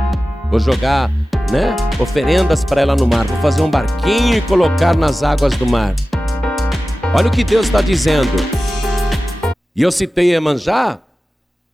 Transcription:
Already playing: sub bass C2, grand piano G#3 F4 G#4
0.13 kick
0.43 sub bass D2
0.72 kick, snare, clap
0.88 sub bass D2
1.33 sub bass F1, grand piano G#3 F4 G4, kick
1.48 closed hi-hat
1.63 grand piano G#3 F4 G#4
1.78 sub bass F1, closed hi-hat
1.92 kick, snare, clap
2.08 closed hi-hat
2.23 sub bass C2, grand piano G#3 F4 G4
2.38 closed hi-hat
2.53 kick
2.68 closed hi-hat
2.83 sub bass D2
2.98 closed hi-hat
3.12 kick, snare, clap
3.28 sub bass F2, grand piano G#3 F4 G4, closed hi-hat
3.58 closed hi-hat
3.73 sub bass A#1, grand piano C4 D4 A#4, kick
3.88 closed hi-hat
4.03 grand piano C4 D4 A#4
4.18 sub bass A#1, closed hi-hat
4.32 kick, snare, clap
4.48 closed hi-hat
4.63 sub bass F2, grand piano C4 D4 A#4
4.78 closed hi-hat
4.93 kick
5.08 closed hi-hat
5.23 sub bass G1
5.38 closed hi-hat
5.52 kick, snare, clap
5.68 sub bass G1, closed hi-hat
5.98 closed hi-hat
6.13 sub bass A#1, grand piano C4 D4 A#4, kick
6.28 closed hi-hat
6.43 grand piano C4 D4 A#4
6.58 sub bass A#1, closed hi-hat
6.72 kick, snare, clap
6.88 closed hi-hat
7.03 sub bass F2, grand piano C4 D4 A#4
7.18 closed hi-hat
7.33 kick, snare
7.48 snare, closed hi-hat
7.63 sub bass G1, snare
7.78 snare, closed hi-hat
7.93 kick, snare
8.08 sub bass G1, grand piano C4 D4 A#4, snare, closed hi-hat
8.23 snare
8.38 snare, closed hi-hat
8.53 sub bass F1, grand piano G#3 F4 G4, kick, crash, shaker
8.68 closed hi-hat, shaker
8.83 grand piano G#3 F4 G4, shaker
8.98 closed hi-hat, shaker
9.12 kick, snare, clap, shaker
9.28 closed hi-hat, shaker
9.43 sub bass F2, grand piano G#3 F4 A#4, shaker

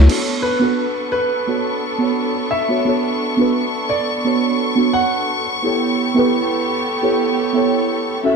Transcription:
Already playing: synth stab A3 C#4 E4 F#4 C#5
0.01 snare
0.07 synth stab B3 D4 F#4 A4 C#5, string section B3 D4 A4 C#6, crash
0.42 grand piano B4
0.59 synth stab B3 D4 F#4 A4 B4
1.12 grand piano B4
1.47 synth stab B3 D4 F#4 A4 C#5
1.98 synth stab B3 D4 F#4 A4 C#5
2.51 grand piano E5
2.69 synth stab B3 D4 F#4 A4 C#5
2.85 synth stab B3 D4 F#4 A4 C#5
3.37 synth stab B3 D4 F#4 A4 B4
3.89 grand piano D5
4.25 synth stab B3 D4 F#4 A4 C#5
4.76 synth stab B3 D4 F#4 A4 C#5
4.93 grand piano F#5
5.62 synth stab B3 E4 G4 A4 C#5, string section B3 G4 A4
6.14 synth stab B3 E4 G4 A4 B4
7.02 synth stab B3 E4 G4 A4 C#5
7.53 synth stab B3 E4 G4 A4 C#5
8.24 synth stab C#4 E4 F#4 A4 E5, string section C#4 F#4 E5

